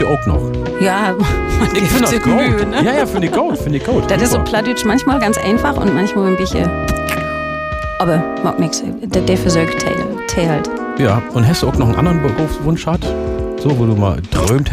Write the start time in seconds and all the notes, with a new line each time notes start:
Already playing: A#1 D#5
0.01 ride
0.32 B1 A#3 D#4 F#4 B4, kick
0.38 B3
0.54 kick, snare, ride
0.62 A#4
0.66 B4, snare, hi-hat pedal, ride
1.19 C#2 G#4, ride
1.29 D#2 A#3 C#4 F4, kick, ride
1.33 F#4
1.62 kick
1.85 ride
1.95 snare, hi-hat pedal, ride
2.50 C#2, kick, ride
2.60 D2 A3 C4 E4 F#4, kick, ride
2.93 A3 C4 E4 F#4
3.15 snare, ride
3.27 B4 E5, snare, hi-hat pedal, ride
3.48 A4 D5
3.59 C2 F#4 C5, kick
3.80 E4 A4, ride
3.89 C#2 B3 D#4 E4, kick, ride
3.93 F#4 G#4
4.23 kick
4.46 ride
4.56 B4, snare, hi-hat pedal, ride
4.89 D#2
5.11 D#5, kick, ride
5.22 C#5, ride
5.52 E2 B3 D#4 E4 F#4, kick
5.62 G#4
5.76 B4, kick, snare, ride
5.87 snare, hi-hat pedal, ride
6.22 C#5
6.41 C#2, ride
6.49 D#2 A#3 C#4 E4 E5, kick, ride
6.54 G4 D#5
6.84 kick
7.07 snare, ride
7.17 snare, hi-hat pedal, ride
7.50 snare
7.71 C#2, kick, snare, ride
7.83 kick, ride
8.13 A#3 C#4 E4 G4
8.37 snare, ride
9.11 G#1 A#3 B3 D#4 F#4, kick, crash, ride, maracas
9.35 maracas
9.44 kick, low conga, maracas
9.48 C#5
9.67 snare, ride, maracas
9.77 snare, hi-hat pedal, ride, maracas
10.01 maracas
10.11 A#4, snare, low conga, maracas
10.33 kick, ride, maracas
10.42 A#3 B3 D#4 G4 G#4, ride, maracas
10.52 G#4
10.65 A#4, maracas
10.77 F#4, maracas
10.97 F#4, snare, ride, high conga, maracas
11.08 D#4, snare, hi-hat pedal, ride, maracas
11.30 F4, high conga, maracas
11.42 F#4, high conga, low conga, maracas
11.63 C#2 E4, kick, ride, high conga, maracas
11.72 D#2 A#3 C#4 D#4 F4 F#4, kick, ride, maracas
11.96 maracas
12.05 C#2, kick, low conga, maracas
12.28 snare, ride, maracas
12.38 snare, hi-hat pedal, ride, maracas
12.62 maracas
12.73 low conga, maracas
12.94 D#2, kick, ride, maracas
13.03 D2 A3 C4 E4 F#4, ride, maracas
13.26 kick, maracas
13.38 kick, maracas
13.58 snare, ride, high conga, maracas
13.69 snare, hi-hat pedal, ride, maracas
13.91 high conga, maracas
14.03 high conga, low conga, maracas
14.24 ride, high conga, maracas
14.33 C#2 B3 D#4 E4 F#4, kick, ride, maracas
14.39 C#5